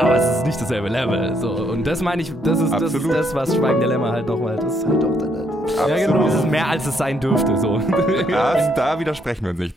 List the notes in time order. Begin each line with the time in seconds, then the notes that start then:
0.01 E2 E3 G#3 F#4
0.06 B4 E5
1.05 B2 F#3 E4
2.43 A2 E3
2.48 C#4
3.09 B4
3.46 E3 F#3 A3 A4
3.69 C#5
3.97 G#4
4.27 F#4
4.58 E4
4.86 D#2 C#3 A3
4.91 F#4
5.48 G#4
5.64 A4
5.80 C#5
5.95 D#5
6.08 D2 C3 G#3
6.13 F#4
7.30 C#2 C#3 B3
7.35 E4
7.93 C#5
8.35 B4
8.54 E5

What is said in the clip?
Aber es ist nicht dasselbe Level. So. Und das meine ich, das ist, das ist das, was Schweigen der Lämmer halt nochmal, das ist halt doch, das Absolut. genau. ist mehr, als es sein dürfte. So. Ja, da widersprechen wir uns nicht.